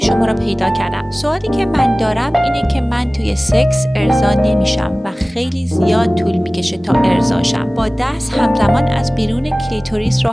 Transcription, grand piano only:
0.01 3.47 G3 soft
0.01 1.45 A#3 soft
0.01 3.48 F4 soft
0.06 3.49 A4 soft
0.06 0.65 G5 medium
0.63 1.44 A5 medium
1.46 3.47 A#3 soft
1.46 3.48 D4 soft
1.46 3.49 G4 soft
1.79 2.36 G5 medium
2.34 3.45 F5 medium
3.52 4.08 D#5 medium
3.99 5.17 D#3 soft
3.99 5.19 A#3 soft
4.07 5.21 C4 soft
4.07 5.22 D#4 soft
4.07 4.35 G5 medium
4.38 6.04 D#5 medium
5.71 6.89 D#3 soft
5.75 6.91 F#3 soft
5.75 6.89 A3 soft
5.82 6.94 F4 medium
6.89 10.28 C3 medium
6.89 10.28 A3 soft
6.89 8.31 A#3 soft
6.94 8.34 D4 medium
6.94 8.40 A#5 medium
8.33 10.28 A#3 soft
8.33 10.28 C4 soft
8.33 10.28 D4 soft
8.39 8.64 A5 medium
8.69 9.48 F5 medium
9.52 10.28 G5 medium

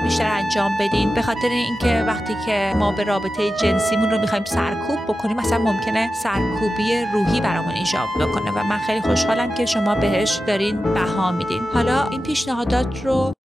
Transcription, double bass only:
0.00 0.20 E2 medium
0.92 1.11 B1 medium
1.81 2.00 D#2 medium
2.71 2.90 D#2 medium
3.60 3.80 E2 medium
4.51 4.70 E2 medium
5.43 5.62 E2 medium
6.33 6.53 B1 medium
7.25 7.44 A1 medium
8.16 8.34 E1 medium
9.05 9.23 E2 medium
9.94 10.13 B1 medium
10.61 10.82 G1 medium
10.82 11.02 A1 medium
11.73 11.93 E1 medium
12.64 12.84 C2 medium
13.10 13.30 G1 medium

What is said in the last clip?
بیشتر انجام بدین. به خاطر اینکه وقتی که ما به رابطه جنسیمون رو می‌خوایم سرکوب بکنیم مثلا ممکنه سرکوبی روحی برامون ایجاد بکنه. و من خیلی خوشحالم که شما بهش دارین بها میدین. حالا این پیشنهادات رو